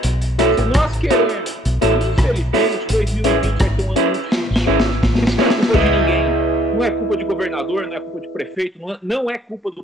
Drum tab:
CC |------------------------------------------------|------------------------------------------------|x-----------------------------------------------|
HH |x--x--x--x--x--x--x--x--x--x--x--x--x--x--o--x--|x--x--x--x--x--x--x--x--------------------------|------------------------------------------------|
SD |------r-----r-----------------------r-----------|------------r-----------o---o---o---o-o-o-o-o-o-|------------------------------------------------|
BD |------------o-----------------------o-----------|------------o-----------------------o-----------|o-----------------------------------------------|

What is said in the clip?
Se nós queremos, infelizmente, 2020 vai ser um ano muito difícil. Isso não é culpa de ninguém. Não é culpa de governador, não é culpa de prefeito, não é, é culpa do